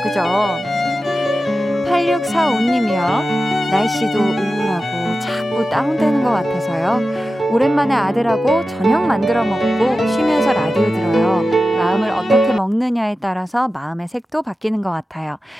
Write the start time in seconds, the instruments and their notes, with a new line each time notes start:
Already playing: nylon-string guitar B2 B3, violin G#5
0.05 nylon-string guitar D4
0.25 nylon-string guitar G#4, violin F#5
0.44 nylon-string guitar D5
0.65 nylon-string guitar C#3, violin F5
0.85 nylon-string guitar C#4
1.04 nylon-string guitar F4, violin D5
1.25 nylon-string guitar C#5
1.45 nylon-string guitar G#3, violin C#5
1.67 nylon-string guitar C#4
1.86 nylon-string guitar F4
2.07 nylon-string guitar C#5
2.27 nylon-string guitar G#3, violin F#5
2.48 nylon-string guitar C#4
2.67 nylon-string guitar F4, violin F5
2.89 nylon-string guitar C#5
3.07 nylon-string guitar D3, violin F#5
3.29 nylon-string guitar A3
3.51 nylon-string guitar F#4
3.73 nylon-string guitar A4
3.94 nylon-string guitar D4
4.15 nylon-string guitar A3
4.37 nylon-string guitar F#4, violin G#5
4.59 nylon-string guitar A4
4.81 nylon-string guitar B2, violin F#5
5.05 nylon-string guitar A3
5.28 nylon-string guitar F#4, violin D5
5.51 nylon-string guitar A4
5.73 nylon-string guitar C#3, violin C#5
5.98 nylon-string guitar A3
6.21 nylon-string guitar F#4
6.44 nylon-string guitar A4
6.67 nylon-string guitar C#4
6.92 nylon-string guitar A3
7.16 nylon-string guitar F#4
7.40 nylon-string guitar A4
7.61 nylon-string guitar C#3 A4
7.83 nylon-string guitar G#3
8.07 nylon-string guitar F4
8.28 nylon-string guitar G#4 B4
8.47 nylon-string guitar F#2 C#5
8.66 nylon-string guitar F#4
8.84 nylon-string guitar A3 A4
9.04 nylon-string guitar C#3
9.22 violin F#4, nylon-string guitar D5
9.42 nylon-string guitar F#4
9.60 nylon-string guitar A3 C#5
9.80 nylon-string guitar C#3
9.99 nylon-string guitar A3 E5, violin B4
10.20 nylon-string guitar F#4
10.37 nylon-string guitar A3 D5
10.58 nylon-string guitar C#3
10.75 nylon-string guitar A2 C#5, violin A4
10.95 nylon-string guitar F#4
11.13 nylon-string guitar A3 B4
11.34 nylon-string guitar F#3
11.52 violin F#4, nylon-string guitar A4
11.73 nylon-string guitar F#4
11.91 nylon-string guitar A3
12.12 nylon-string guitar F#3
12.30 nylon-string guitar A3 C#5
12.49 nylon-string guitar F#4